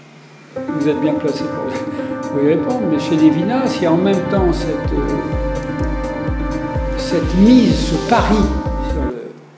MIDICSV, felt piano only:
0, 0, Header, 1, 2, 480
1, 0, Start_track
1, 0, Key_signature, -3, "minor"
1, 0, Tempo, 476190
1, 566, Time_signature, 4, 2, 24, 8
1, 9171, End_track
2, 0, Start_track
2, 0, Title_t, "Felt piano"
2, 0, Program_c, 0, 0
2, 564, Note_on_c, 0, 60, 72
2, 679, Note_off_c, 0, 60, 0
2, 683, Note_on_c, 0, 62, 74
2, 727, Control_c, 0, 64, 127
2, 799, Note_off_c, 0, 62, 0
2, 804, Note_on_c, 0, 63, 53
2, 919, Note_off_c, 0, 63, 0
2, 926, Note_on_c, 0, 62, 58
2, 1040, Note_off_c, 0, 62, 0
2, 1045, Note_on_c, 0, 60, 63
2, 1160, Note_off_c, 0, 60, 0
2, 1166, Note_on_c, 0, 62, 62
2, 1280, Note_off_c, 0, 62, 0
2, 1284, Note_on_c, 0, 60, 82
2, 1399, Note_off_c, 0, 60, 0
2, 1404, Note_on_c, 0, 62, 86
2, 1519, Note_off_c, 0, 62, 0
2, 1525, Note_on_c, 0, 63, 68
2, 1640, Note_off_c, 0, 63, 0
2, 1643, Note_on_c, 0, 62, 61
2, 1759, Note_off_c, 0, 62, 0
2, 1762, Note_on_c, 0, 60, 58
2, 1878, Note_off_c, 0, 60, 0
2, 1880, Note_on_c, 0, 62, 59
2, 1997, Note_off_c, 0, 62, 0
2, 2000, Note_on_c, 0, 60, 82
2, 2117, Note_off_c, 0, 60, 0
2, 2120, Note_on_c, 0, 62, 78
2, 2237, Note_off_c, 0, 62, 0
2, 2242, Note_on_c, 0, 63, 61
2, 2358, Note_off_c, 0, 63, 0
2, 2360, Note_on_c, 0, 62, 61
2, 2477, Note_off_c, 0, 62, 0
2, 2479, Note_on_c, 0, 60, 66
2, 2597, Note_off_c, 0, 60, 0
2, 2600, Note_on_c, 0, 62, 60
2, 2717, Note_off_c, 0, 62, 0
2, 2720, Note_on_c, 0, 60, 74
2, 2837, Note_off_c, 0, 60, 0
2, 2842, Note_on_c, 0, 62, 82
2, 2958, Note_off_c, 0, 62, 0
2, 2964, Note_on_c, 0, 63, 68
2, 3079, Note_off_c, 0, 63, 0
2, 3085, Note_on_c, 0, 62, 64
2, 3200, Note_off_c, 0, 62, 0
2, 3201, Note_on_c, 0, 60, 63
2, 3318, Note_off_c, 0, 60, 0
2, 3322, Note_on_c, 0, 62, 64
2, 3438, Note_off_c, 0, 62, 0
2, 3444, Note_on_c, 0, 60, 90
2, 3559, Note_off_c, 0, 60, 0
2, 3566, Note_on_c, 0, 62, 82
2, 3680, Note_off_c, 0, 62, 0
2, 3686, Note_on_c, 0, 63, 61
2, 3800, Note_off_c, 0, 63, 0
2, 3807, Note_on_c, 0, 62, 61
2, 3921, Note_off_c, 0, 62, 0
2, 3925, Note_on_c, 0, 60, 70
2, 4040, Note_off_c, 0, 60, 0
2, 4046, Note_on_c, 0, 62, 60
2, 4160, Note_off_c, 0, 62, 0
2, 4163, Note_on_c, 0, 60, 91
2, 4279, Note_off_c, 0, 60, 0
2, 4285, Note_on_c, 0, 62, 84
2, 4400, Note_off_c, 0, 62, 0
2, 4403, Note_on_c, 0, 63, 64
2, 4519, Note_off_c, 0, 63, 0
2, 4522, Note_on_c, 0, 62, 60
2, 4638, Note_off_c, 0, 62, 0
2, 4639, Note_on_c, 0, 60, 57
2, 4757, Note_off_c, 0, 60, 0
2, 4762, Note_on_c, 0, 62, 61
2, 4878, Note_off_c, 0, 62, 0
2, 4881, Note_on_c, 0, 60, 85
2, 4998, Note_off_c, 0, 60, 0
2, 5000, Note_on_c, 0, 62, 90
2, 5117, Note_off_c, 0, 62, 0
2, 5126, Note_on_c, 0, 63, 66
2, 5240, Note_off_c, 0, 63, 0
2, 5243, Note_on_c, 0, 62, 66
2, 5358, Note_off_c, 0, 62, 0
2, 5365, Note_on_c, 0, 60, 75
2, 5479, Note_off_c, 0, 60, 0
2, 5487, Note_on_c, 0, 62, 62
2, 5601, Note_off_c, 0, 62, 0
2, 5605, Note_on_c, 0, 60, 87
2, 5720, Note_off_c, 0, 60, 0
2, 5725, Note_on_c, 0, 62, 77
2, 5840, Note_off_c, 0, 62, 0
2, 5846, Note_on_c, 0, 63, 72
2, 5960, Note_off_c, 0, 63, 0
2, 5964, Note_on_c, 0, 62, 58
2, 6079, Note_off_c, 0, 62, 0
2, 6083, Note_on_c, 0, 60, 67
2, 6199, Note_off_c, 0, 60, 0
2, 6203, Note_on_c, 0, 62, 64
2, 6318, Note_off_c, 0, 62, 0
2, 6322, Note_on_c, 0, 60, 78
2, 6438, Note_off_c, 0, 60, 0
2, 6445, Note_on_c, 0, 62, 86
2, 6559, Note_off_c, 0, 62, 0
2, 6561, Note_on_c, 0, 63, 66
2, 6677, Note_off_c, 0, 63, 0
2, 6682, Note_on_c, 0, 62, 68
2, 6798, Note_off_c, 0, 62, 0
2, 6803, Note_on_c, 0, 60, 71
2, 6919, Note_off_c, 0, 60, 0
2, 6920, Note_on_c, 0, 62, 69
2, 7037, Note_off_c, 0, 62, 0
2, 7041, Note_on_c, 0, 60, 92
2, 7158, Note_off_c, 0, 60, 0
2, 7161, Note_on_c, 0, 62, 91
2, 7278, Note_off_c, 0, 62, 0
2, 7282, Note_on_c, 0, 63, 73
2, 7398, Note_off_c, 0, 63, 0
2, 7403, Note_on_c, 0, 62, 64
2, 7518, Note_off_c, 0, 62, 0
2, 7522, Note_on_c, 0, 63, 65
2, 7638, Note_off_c, 0, 63, 0
2, 7645, Note_on_c, 0, 60, 61
2, 7749, Note_off_c, 0, 60, 0
2, 7764, Note_on_c, 0, 60, 76
2, 7879, Note_off_c, 0, 60, 0
2, 7884, Note_on_c, 0, 62, 62
2, 7999, Note_off_c, 0, 62, 0
2, 8003, Note_on_c, 0, 67, 67
2, 8119, Note_off_c, 0, 67, 0
2, 8123, Note_on_c, 0, 74, 69
2, 8238, Note_off_c, 0, 74, 0
2, 8243, Note_on_c, 0, 60, 84
2, 8259, Control_c, 0, 64, 0
2, 8359, Note_off_c, 0, 60, 0
2, 8364, Note_on_c, 0, 62, 88
2, 8453, Control_c, 0, 64, 127
2, 8479, Note_off_c, 0, 62, 0
2, 8487, Note_on_c, 0, 63, 65
2, 8600, Note_off_c, 0, 63, 0
2, 8606, Note_on_c, 0, 62, 65
2, 8720, Note_off_c, 0, 62, 0
2, 8726, Note_on_c, 0, 60, 73
2, 8840, Note_off_c, 0, 60, 0
2, 8847, Note_on_c, 0, 62, 68
2, 8961, Note_off_c, 0, 62, 0
2, 8967, Note_on_c, 0, 60, 90
2, 9080, Note_off_c, 0, 60, 0
2, 9086, Note_on_c, 0, 62, 90
2, 9171, Note_off_c, 0, 62, 0
2, 9171, End_track
0, 0, End_of_file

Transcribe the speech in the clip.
vous êtes bien placé pour, pour y répondre, mais chez Lévinas, il y a en même temps cette... Euh, cette mise, ce pari sur le,